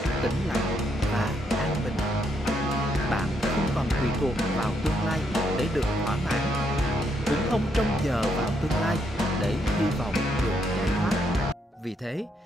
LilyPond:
<<
  \new Staff \with { instrumentName = "Overdriven electric guitar" } { \clef bass \time 4/4 \key des \major \tempo 4 = 125 des,8 des,8 ges,8 des,8 aes,8 des,8 ges,8 des,8 | aes,8 des,8 des4 des,8 des,8 ees,8 des,8 | des,8 des,8 ges,8 des,8 aes,8 des,8 ges,8 des,8 | aes,8 des,8 des4 des,8 des,8 ees,8 des,8 |
des,8 des,8 ges,8 des,8 aes,8 des,8 ges,8 des,8 | aes,8 des,8 des8 ges,4 aes,8 f,8 des,8 | }
  \new Staff \with { instrumentName = "Overdriven electric guitar" } { \clef bass \time 4/4 \key des \major des,8 des,8 ges,8 des,8 aes,8 des,8 ges,8 des,8 | aes,8 des,8 des4 des,8 des,8 ees,8 des,8 | des,8 des,8 ges,8 des,8 aes,8 des,8 ges,8 des,8 | aes,8 des,8 des4 des,8 des,8 ees,8 des,8 |
des,8 des,8 ges,8 des,8 aes,8 des,8 ges,8 des,8 | aes,8 des,8 des8 ges,4 aes,8 f,8 des,8 | }
  \new Staff \with { instrumentName = "Fingered electric bass" } { \clef bass \time 4/4 \key des \major des,,8 des,,8 ges,,8 des,,8 aes,,8 des,,8 ges,,8 des,,8 | aes,,8 des,,8 des,4 des,,8 des,,8 ees,,8 des,,8 | des,,8 des,,8 ges,,8 des,,8 aes,,8 des,,8 ges,,8 des,,8 | aes,,8 des,,8 des,4 des,,8 des,,8 ees,,8 des,,8 |
des,,8 des,,8 ges,,8 des,,8 aes,,8 des,,8 ges,,8 des,,8 | aes,,8 des,,8 des,8 ges,,4 aes,,8 f,,8 des,,8 | }
  \new DrumStaff \with { instrumentName = "Drums" } \drummode { \time 4/4 <bd cymr>8 cymr8 <cymr sn>8 cymr8 <bd cymr>8 cymr8 <cymr sn>8 cymr8 | <bd cymr>8 cymr8 <cymr sn>8 cymr8 <bd cymr>8 <cymr sn>8 <cymr sn>16 sn16 cymr8 | <bd cymr>8 cymr8 <cymr sn>8 cymr8 <bd cymr>8 <cymr sn>8 <cymr sn>16 sn16 cymr8 | <bd cymr>8 cymr8 <cymr sn>8 cymr8 <bd cymr>8 <cymr sn>8 <cymr sn>16 sn16 cymr8 |
<bd cymr>8 cymr8 <cymr sn>8 cymr8 <bd cymr>8 <cymr sn>8 <cymr sn>16 sn16 cymr8 | <bd cymr>8 cymr8 <cymr sn>8 <bd cymr>8 cymr8 <bd cymr sn>8 <cymr sn>8 <bd cymr>8 | }
>>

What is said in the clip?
tĩnh lặng và an bình bạn không còn tùy thuộc vào tương lai để được thỏa mãn, cũng không trông chờ vào tương lai để hy vọng được giải thoát. Vì thế,